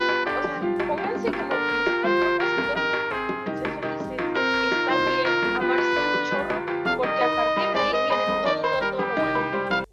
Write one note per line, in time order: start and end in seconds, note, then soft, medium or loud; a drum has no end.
0.00 0.56 G1 medium
0.00 0.20 F3 medium
0.00 0.20 F4 medium
0.00 0.20 G4 medium
0.00 0.23 B4 loud
0.09 high bongo medium
0.09 high conga soft
0.09 high timbale medium
0.26 0.55 D3 medium
0.26 0.55 D4 medium
0.26 0.59 G4 medium
0.26 0.56 D5 medium
0.26 high conga soft
0.26 high timbale medium
0.44 high bongo medium
0.44 high conga medium
0.56 high conga medium
0.61 1.11 B1 medium
0.61 0.91 F3 medium
0.61 0.91 F4 medium
0.61 0.91 G4 medium
0.61 high bongo soft
0.80 high bongo medium
0.80 low conga medium
0.80 high timbale loud
0.92 low conga medium
0.97 1.26 F3 medium
0.97 1.27 F4 medium
0.97 1.27 G4 medium
0.97 high bongo soft
0.97 high timbale medium
1.04 low conga medium
1.15 1.98 G1 medium
1.15 high bongo soft
1.15 low bongo medium
1.27 low conga loud
1.33 1.47 F3 medium
1.33 1.48 F4 medium
1.33 1.48 G4 medium
1.33 high bongo soft
1.33 high timbale loud
1.39 low conga medium
1.50 1.80 D3 medium
1.50 1.80 D4 medium
1.50 2.06 A#4 loud
1.50 1.80 D5 medium
1.50 high bongo medium
1.50 high conga soft
1.69 high conga soft
1.69 high timbale medium
1.86 2.01 F3 medium
1.86 2.01 F4 medium
1.86 2.01 G4 medium
1.86 high bongo medium
1.86 high conga medium
1.86 high timbale medium
2.04 2.54 D2 medium
2.04 2.33 F3 medium
2.04 2.33 F4 medium
2.04 2.33 G4 medium
2.04 2.40 C5 loud
2.04 high bongo soft
2.04 high conga soft
2.22 high bongo medium
2.22 high conga soft
2.22 high timbale medium
2.39 2.69 F3 medium
2.39 2.69 F4 medium
2.39 2.69 G4 medium
2.39 2.73 A#4 loud
2.39 high bongo soft
2.39 high conga soft
2.39 high timbale medium
2.57 3.41 G#1 medium
2.57 high bongo soft
2.57 low bongo medium
2.57 high conga medium
2.57 high timbale medium
2.57 low timbale medium
2.75 3.04 D#3 medium
2.75 3.05 D#4 medium
2.75 3.05 G4 medium
2.75 3.13 A#4 loud
2.75 high bongo soft
2.75 high conga medium
2.93 high bongo medium
2.93 high conga soft
2.93 high timbale loud
3.10 3.40 C3 medium
3.10 3.40 C4 medium
3.10 3.47 G#4 medium
3.10 3.40 C5 medium
3.10 high conga soft
3.10 high timbale medium
3.29 high bongo medium
3.29 high conga medium
3.46 3.96 C2 loud
3.46 3.76 D#3 medium
3.46 3.76 D#4 medium
3.46 3.76 G4 medium
3.46 high bongo soft
3.46 high conga medium
3.65 high bongo medium
3.65 high conga soft
3.65 low conga medium
3.65 high timbale loud
3.82 4.11 D#3 medium
3.82 4.12 D#4 medium
3.82 4.12 G4 medium
3.82 high bongo soft
3.82 high conga soft
3.82 low conga medium
3.82 high timbale medium
4.00 4.83 G#1 medium
4.00 high bongo soft
4.00 low bongo medium
4.00 high conga medium
4.18 4.33 D#3 medium
4.18 4.33 D#4 medium
4.18 4.33 F4 medium
4.18 high bongo soft
4.18 high conga medium
4.18 high timbale loud
4.36 4.65 C3 medium
4.36 4.65 C4 medium
4.36 4.91 A#4 loud
4.36 4.65 C5 medium
4.36 high bongo medium
4.36 high conga soft
4.54 high conga soft
4.54 high timbale medium
4.71 4.86 D#3 medium
4.71 4.86 D#4 medium
4.71 4.86 F4 medium
4.71 high bongo medium
4.71 high conga medium
4.71 high timbale medium
4.89 5.39 C2 medium
4.89 5.18 D#3 medium
4.89 5.19 D#4 medium
4.89 5.19 F4 medium
4.89 5.24 C5 loud
4.89 high bongo soft
4.89 high conga soft
5.07 high bongo medium
5.07 high conga soft
5.07 high timbale medium
5.24 5.54 D#3 medium
5.24 5.54 D#4 medium
5.24 5.54 F4 medium
5.24 5.58 A#4 loud
5.24 high bongo soft
5.24 high conga soft
5.24 high timbale loud
5.42 6.26 G1 medium
5.42 high bongo soft
5.42 low bongo medium
5.42 high conga medium
5.42 high timbale medium
5.42 low timbale medium
5.60 5.90 F3 medium
5.60 5.90 F4 medium
5.60 5.90 G4 medium
5.60 6.81 B4 loud
5.60 high bongo soft
5.60 high conga medium
5.78 high bongo medium
5.78 high conga soft
5.78 high timbale medium
5.96 6.25 D3 medium
5.96 6.26 D4 medium
5.96 6.26 D5 medium
5.96 high conga soft
5.96 high timbale medium
6.14 high bongo medium
6.14 high conga medium
6.31 6.81 D2 loud
6.31 6.61 F3 medium
6.31 6.61 F4 medium
6.31 6.61 G4 medium
6.31 high bongo soft
6.31 high conga medium
6.50 high bongo medium
6.50 high conga soft
6.50 low conga medium
6.50 high timbale loud
6.67 6.96 F3 medium
6.67 6.97 F4 medium
6.67 6.97 G4 medium
6.67 high bongo soft
6.67 high conga soft
6.67 high timbale medium
6.85 7.68 C2 medium
6.85 6.94 F5 loud
6.85 high bongo soft
6.85 low bongo medium
6.85 high conga medium
6.85 low timbale medium
7.03 7.18 G3 medium
7.03 7.18 G4 medium
7.03 7.18 A#4 medium
7.03 7.71 D#5 loud
7.03 high bongo soft
7.03 high conga medium
7.03 high timbale loud
7.20 7.50 D#3 medium
7.20 7.50 D#4 medium
7.20 7.50 D#5 medium
7.20 cowbell loud
7.20 high conga soft
7.20 low agogo medium
7.38 high conga soft
7.38 low agogo medium
7.56 7.71 G3 medium
7.56 7.71 G4 medium
7.56 7.71 A#4 medium
7.56 cowbell medium
7.56 high conga medium
7.56 low agogo medium
7.74 8.24 G#1 loud
7.74 8.04 G#3 medium
7.74 8.04 G#4 medium
7.74 8.04 C5 medium
7.74 7.92 D5 loud
7.74 cowbell medium
7.74 high conga soft
7.92 8.10 D#5 loud
7.92 cowbell loud
7.92 high conga soft
7.92 low agogo medium
8.09 8.39 G#3 medium
8.09 8.39 G#4 medium
8.09 8.39 C5 medium
8.09 8.44 D#5 loud
8.09 high conga soft
8.09 low agogo loud
8.27 9.11 D#2 medium
8.27 cowbell medium
8.27 high conga medium
8.27 low timbale medium
8.45 8.75 D#3 medium
8.45 8.75 D#4 medium
8.45 8.54 D5 loud
8.45 8.75 D#5 medium
8.45 high conga medium
8.63 8.80 C5 loud
8.63 cowbell loud
8.63 high conga soft
8.63 low agogo loud
8.81 9.10 G3 medium
8.81 9.11 G4 medium
8.81 8.89 A#4 medium
8.81 9.11 A#4 medium
8.81 high conga soft
8.99 9.67 G4 medium
8.99 cowbell medium
8.99 high conga medium
8.99 low agogo medium
9.16 9.67 C2 loud
9.16 9.46 D#3 loud
9.16 9.46 D#4 medium
9.16 9.46 D#5 loud
9.16 high conga loud
9.35 cowbell loud
9.35 high conga soft
9.35 low conga medium
9.35 low agogo loud
9.53 9.82 G3 medium
9.53 9.82 G4 medium
9.53 9.82 C5 medium
9.53 high conga soft
9.53 low conga medium
9.70 9.84 C2 loud
9.70 9.79 F5 loud
9.70 cowbell medium
9.70 high conga medium
9.70 low agogo medium